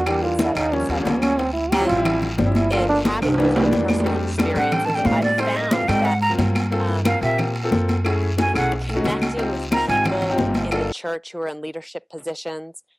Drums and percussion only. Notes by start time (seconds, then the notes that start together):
0.06 high bongo, high conga, high timbale, long guiro, claves
0.22 high bongo, high conga
0.39 high bongo, high conga, high timbale, short guiro
0.55 high bongo, high conga, high timbale, short guiro, claves
0.72 high bongo, high conga, long guiro
0.89 high bongo, high conga, high timbale
1.05 high bongo, low bongo, high conga, high timbale, short guiro
1.22 high conga, high timbale, short guiro, claves
1.39 high bongo, high conga, high timbale, long guiro
1.56 high bongo, high conga
1.72 high bongo, high conga, high timbale, short guiro, claves
1.88 high bongo, high conga, high timbale, short guiro
2.05 high bongo, high conga, low conga, high timbale, long guiro, claves
2.22 high conga, low conga, high timbale
2.38 high bongo, low bongo, high conga, short guiro
2.55 high bongo, high conga, high timbale, short guiro
2.72 high bongo, high conga, high timbale, long guiro, claves
2.89 high bongo, high conga
3.05 high bongo, high conga, high timbale, short guiro
3.22 high bongo, high conga, high timbale, short guiro, claves
3.34 high timbale, long guiro
3.39 high bongo, high conga
3.45 high timbale
3.56 high bongo, high conga, low timbale
3.72 high bongo, low bongo, high conga, short guiro
3.88 high conga, low timbale, short guiro, claves
4.00 low timbale
4.04 high bongo, high timbale, long guiro
4.23 high bongo, high conga
4.38 high bongo, high conga, high timbale, short guiro, claves
4.55 high bongo, high conga, high timbale, short guiro
4.72 high bongo, high conga, low conga, high timbale, long guiro, claves
4.89 high conga, low conga, high timbale
5.05 high bongo, low bongo, high conga, low timbale, short guiro
5.22 high bongo, high conga, high timbale, short guiro
5.38 high bongo, high conga, high timbale, long guiro, claves
5.55 high bongo, high conga
5.71 high bongo, high conga, high timbale, short guiro
5.88 high bongo, high timbale, short guiro, claves
6.05 high bongo, high conga, long guiro
6.21 high bongo, high conga, high timbale
6.38 high bongo, low bongo, high conga, high timbale, short guiro
6.55 high conga, high timbale, short guiro, claves
6.72 high bongo, high conga, high timbale, long guiro
6.89 high bongo, high conga
7.05 high bongo, high conga, high timbale, short guiro, claves
7.22 high bongo, high conga, high timbale, short guiro
7.38 high bongo, high conga, low conga, high timbale, long guiro, claves
7.56 high conga, high timbale
7.72 high bongo, low bongo, high conga, short guiro
7.89 high bongo, high conga, high timbale, short guiro
8.05 high bongo, high conga, high timbale, long guiro, claves
8.22 high bongo, high conga
8.38 high bongo, high conga, high timbale, short guiro
8.55 high bongo, high conga, high timbale, short guiro, claves
8.72 high bongo, high conga, long guiro
8.88 high bongo, high conga, high timbale
9.04 high bongo, low bongo, high conga, high timbale, short guiro
9.22 high conga, high timbale, short guiro, claves
9.38 high bongo, high conga, high timbale, long guiro
9.55 high bongo, high conga
9.71 high bongo, high conga, high timbale, short guiro, claves
9.89 high bongo, high conga, high timbale, short guiro
10.04 high bongo, high conga, low conga, high timbale, long guiro, claves
10.22 high conga, low conga, high timbale
10.38 high bongo, low bongo, high conga, short guiro
10.54 high bongo, high conga, high timbale, short guiro
10.71 high bongo, high conga, high timbale, long guiro, claves
10.88 high bongo, high conga